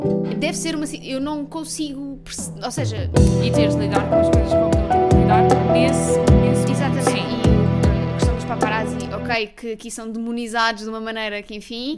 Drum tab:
CC |----------------|x---------------|----------------|
HH |----------------|x-x-x-x-x-x-x-x-|x-x-x-x-x-x-x-x-|
SD |----------------|----o-------o---|----o-------o---|
T1 |------------o---|----------------|----------------|
T2 |--------------o-|----------------|----------------|
FT |---------------o|----------------|----------------|
BD |----------------|o-----o-o-o-----|o-----o-o-o-----|